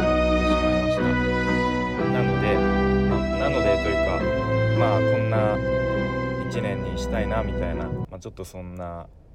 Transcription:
Already playing: D#5
0.00 B1 B2 F#3 B3 D#4 D#5 D#6
0.49 F#3 D#4
0.96 B1 F#3 B3 D#4 B4 B5
1.00 F#3
1.48 F#3 D#4
1.97 C2 G2 E3 G3 B3 E4 G4 G5
2.54 E3 E4
3.10 C2 G2 E3 B3 E4 E5 E6
3.65 E3 E4
4.18 A1 A2 F#3 A3 C4 E4 C5 C6
4.75 F#3 E4
5.34 B1 B2 E3 G3 C4 E4 C5 C6
5.94 G3 E4
6.53 B1 B2 E3 G3 B3 E4 B4 B5
7.13 G3 E4
7.73 B1 B2 D#3 F#3 D#4 F#4
7.83 B2
7.92 B2
8.00 B2

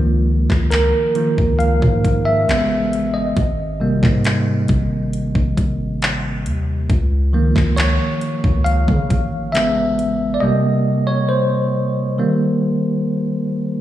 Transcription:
Already playing: C#2 D#3 F3 A#3
0.50 C#2, kick, clap
0.71 A#4, clap, closed hi-hat
1.15 D#3 F3 A#3, closed hi-hat
1.38 C#2, kick
1.59 F5, closed hi-hat
1.82 G#2, kick
2.05 kick, closed hi-hat
2.25 E5
2.48 A1 C#3 G#3 B3, clap, closed hi-hat
2.93 closed hi-hat
3.14 D#5
3.37 G#1, kick, closed hi-hat
3.80 C3 G3 A#3
4.03 G#2, kick, clap
4.24 clap, closed hi-hat
4.68 G#1, kick, closed hi-hat
5.13 closed hi-hat
5.35 G#1, kick
5.57 kick, closed hi-hat
6.02 clap, closed hi-hat
6.46 D#2, closed hi-hat
6.90 C#2, kick, closed hi-hat
7.33 D#3 F3 A#3
7.56 C#2, kick, clap
7.77 C#5, clap, closed hi-hat
8.21 closed hi-hat
8.44 C#2, kick
8.64 F5, closed hi-hat
8.88 C#3, kick
9.10 A1, kick, closed hi-hat
9.52 C#3 G#3 B3 E5, clap, closed hi-hat
9.99 closed hi-hat
10.34 D5
10.40 C3 G3 A#3 D#5
11.07 C#5
11.29 C5
12.18 D#3 G3 A#3

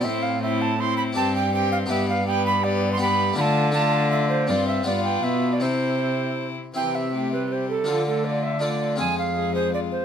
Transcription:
0.00 C4 C5 E5
0.04 A2 C4 E4
0.23 F5
0.42 C4 E4 E5
0.62 A5
0.79 C4 E4 C6
0.97 B5
1.13 G2 C4 D4 G4 A5
1.17 G2 C4
1.35 G5
1.53 C4 G4 G5
1.72 F5
1.86 B3 D4 G4
1.90 G2 B3 E5
2.09 F5
2.26 B3 G4 G5
2.46 B5
2.64 B3 G4 D5
2.93 C6
2.97 B3 D4 G4
3.01 B3 G4 B5
3.33 D3 A3 D4 F4
3.37 D3 A3 F4 A5 B5
3.71 A3 D4 F4 A5
3.76 A3
4.11 E5
4.29 C5
4.47 G2 C4 F4 D5
4.67 E5
4.83 G2 B3 F4 D5
4.88 B3
5.04 G5
5.23 B2 E5
5.53 D5
5.60 C3 C4 E4 C5
6.74 C3 E3 C4 E4 G4 G5
6.95 E5
7.13 A3 G4
7.33 G3 B4
7.51 G4 C5
7.70 A4
7.84 D3 D4 F4 A4
7.89 F3
8.07 A3 A4
8.25 F4 D5
8.43 E5
8.59 A3 D4 F4 A4 D5
8.96 F2 G#3 C4 F4 G#4 G#5
9.01 F2
9.18 F5
9.36 G#3 G#4
9.55 G#4 C5
9.73 F4 D5
9.92 C5

